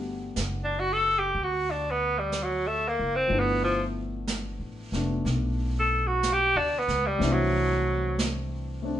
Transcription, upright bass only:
Already playing: G1
0.37 F#1
1.35 D2
2.99 F#1
3.30 G1
4.59 A1
4.92 F1
5.25 B1
6.55 D2
6.88 C#2
7.20 C2

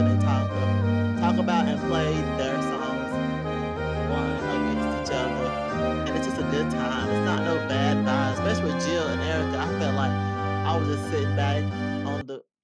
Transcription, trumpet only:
Already playing: D#5
0.18 D5
0.49 C5
0.82 A#4
1.81 G4
2.13 G#4
2.46 G4
2.78 A#4
3.13 C5
3.44 G#4
3.77 A#4
3.95 G#4
4.09 A#4
4.42 B4
4.75 C5
5.08 B4
5.40 D5
5.74 D#5
6.07 C5
6.40 F4
6.73 G4
7.05 G#4
7.38 A#4
7.72 G#4
8.03 C5
8.36 D5
8.68 C5
9.01 A#4
9.35 G#4
9.68 G4

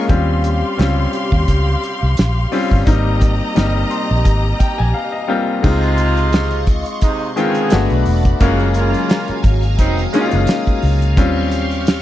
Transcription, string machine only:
5.65 F4 D#5 C6 C#6
7.70 A3 D5 F#5 B5
8.40 F#3 F5 G#5 A#5
11.17 G4 C6 C#6

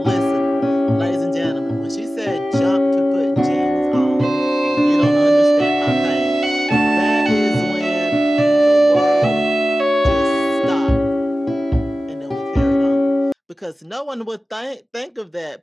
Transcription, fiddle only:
4.20 C5
5.03 D5
5.60 E5
6.43 F#5
6.70 A5
7.25 F#5
7.81 E5
8.38 D5
8.96 D5
9.23 E5
9.79 C#5

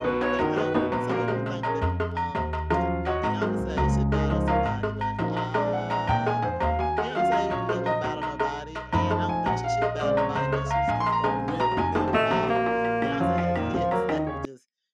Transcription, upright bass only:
Already playing: B1
0.39 F#2
0.93 A#1
1.81 F2
2.35 D#2
3.23 G#1
3.58 C2
3.76 C#2
4.65 G#1
5.19 A#1
6.08 A#2
6.43 F2
6.61 D#2
7.50 A#1
8.04 B1
8.93 F#2
9.28 B1
9.46 A#1
10.35 C#2
10.88 A#1
11.77 F1
12.12 A1
12.30 A#1
13.19 F2
13.73 D#2

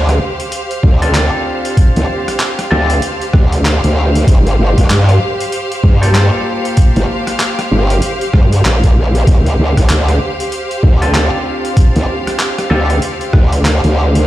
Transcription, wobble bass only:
Already playing: D2
0.83 D2
1.97 D2
2.71 D2
3.34 D2
3.84 D2
4.27 G1
4.59 G1
4.78 G1
4.90 G2
5.83 G2
6.96 G1
7.71 G1
8.34 G2
8.65 A#1
9.27 D2
9.59 D2
9.77 D2
9.90 D2
10.83 D2
11.96 D2
12.70 D2
13.33 D2
13.84 D2

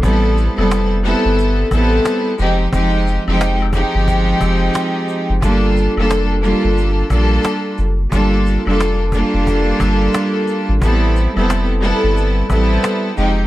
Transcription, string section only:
0.02 G3 B3 C4 E4 A4
0.57 G3 B3 C4 E4 A4
1.03 G3 B3 C4 E4 A4
1.71 G3 B3 C4 E4 A4
2.37 F3 G#3 C4 D#4 G4
2.71 F3 G#3 C4 D#4 G4
3.27 F3 G#3 C4 D#4 G4
3.74 F3 G#3 C4 D#4 G4
5.41 G3 A#3 D4 F4 A4
5.97 G3 A#3 D4 F4 A4
6.42 G3 A#3 D4 F4 A4
7.10 G3 A#3 D4 F4 A4
8.12 G3 A#3 D4 F4 A4
8.66 G3 A#3 D4 F4 A4
9.13 G3 A#3 D4 F4 A4
10.81 G3 B3 C4 E4 A4
11.35 G3 B3 C4 E4 A4
11.81 G3 B3 C4 E4 A4
12.49 G3 B3 C4 E4 A4
13.16 F3 G#3 C4 D#4 G4

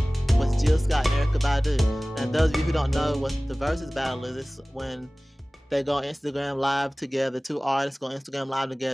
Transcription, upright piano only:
Already playing: C3 A3
0.30 A3 B3 F4
1.79 A2 A3
2.16 B2 B3
2.92 C#3 B3 C#4 G#4
3.67 E3 E4
4.05 E3 E4
4.79 E3 A3 B3 C#4 A4

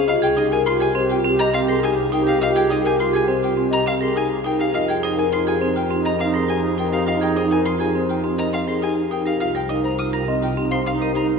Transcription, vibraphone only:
Already playing: C5
0.08 F4
0.22 G#4
0.37 D#4
0.66 F4
0.80 G#4
0.95 C4
1.10 F4
1.24 C4
1.39 A#4
1.54 C4
1.68 A#4
1.83 D#4
2.12 D#4
2.27 A#4
2.41 F4
2.56 G#4
2.70 D#4
2.99 F4
3.14 G#4
3.28 C4
3.43 F4
3.57 C4
3.72 A#4
3.86 C4
4.01 A#4
4.15 D#4
4.45 D#4
4.59 A#4
4.74 F4
4.88 G#4
5.03 D#4
5.32 F4
5.47 G#4
5.61 C4
5.76 F4
5.90 C4
6.05 A#4
6.19 C4
6.34 A#4
6.49 D#4
6.78 D#4
6.93 A#4
7.07 F4
7.21 G#4
7.36 D#4
7.65 F4
7.80 G#4
7.95 C4
8.09 F4
8.24 C4
8.38 A#4
8.53 C4
8.68 A#4
8.82 D#4
9.11 D#4
9.26 A#4
9.40 F4
9.55 A#4
9.69 D#4
9.99 F4
10.13 A#4
10.28 C4
10.42 F4
10.57 C4
10.72 C5
10.86 C4
11.00 C5
11.15 D#4

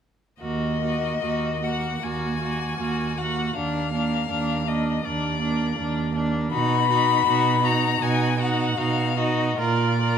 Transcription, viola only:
0.42 A#3
0.82 A#3
1.23 A#3
1.63 A#3
2.03 A#3
2.41 A#3
2.80 A#3
3.18 A#3
3.56 A#3
3.93 A#3
4.31 A#3
4.68 A#3
5.04 A#3
5.41 A#3
5.78 A#3
6.15 A#3
6.52 D#4
6.89 D#4
7.27 D#4
7.63 D#4
8.01 D#4
8.40 D#4
8.78 D#4
9.17 D#4
9.59 F4
10.01 F4

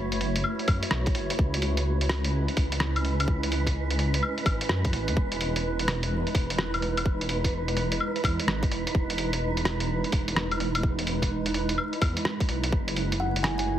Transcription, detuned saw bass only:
Already playing: F#1
0.68 F#2
0.91 B1
1.15 F#1
1.39 C#2
2.33 C#2
2.57 C#2
3.27 C#2
4.46 G#1
4.69 F#2
4.93 G#1
5.08 E2
5.16 E1
6.10 E1
6.34 E1
7.05 E1
8.24 E2
8.47 G#1
8.71 E1
8.95 E1
9.89 E1
10.13 E1
10.83 E1
12.01 E2
12.48 B1
12.72 F#1
13.66 F#1

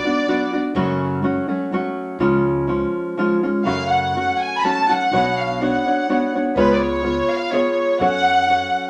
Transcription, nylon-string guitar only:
0.05 B3 D4 F#4
0.27 F#3 B3 D4 F#4
0.53 B3 D4 F#4
0.75 F#2 C#3 F#3 A3 C#4 F#4
1.22 F#3 A3 C#4 F#4
1.48 F#3 A3 C#4 F#4
1.72 F#3 A3 C#4 F#4
2.20 C#3 F3 G#3 C#4 F4
2.67 F3 G#3 C#4 F4
3.17 F3 G#3 C#4 F4
3.43 G#3 C#4 F4
3.65 F#2 C#3 F#3 A3 C#4 F#4
4.15 F#3 A3 C#4 F#4
4.64 F#3 A3 C#4 F#4
4.89 F#3 A3 C#4 F#4
5.12 B2 F#3 B3 D4 F#4 C#5
5.60 B3 D4 F#4 C#5
5.86 B3 D4 F#4 C#5
6.09 B3 D4 F#4 C#5
6.35 B3 D4 F#4 C#5
6.57 C#3 G#3 B3 F4 G#4 C#5
7.03 B3 F4 G#4 C#5
7.52 B3 F4 G#4 C#5
8.00 F#3 C#4 F#4 A4 C#5
8.49 C#4 F#4 A4 C#5

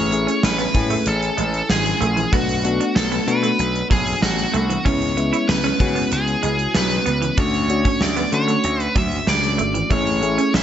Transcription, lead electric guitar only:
Already playing: C#5
0.44 B4
1.08 A4
1.70 G#4
2.33 F#4
2.96 A4
3.28 B4
3.91 G#4
4.22 F#4
4.86 C#5
5.49 B4
6.13 G#4
6.77 B4
7.40 C#5
8.03 D5
8.34 C#5
8.83 B4
8.98 E5
9.29 D5
9.92 C#5
10.55 E5

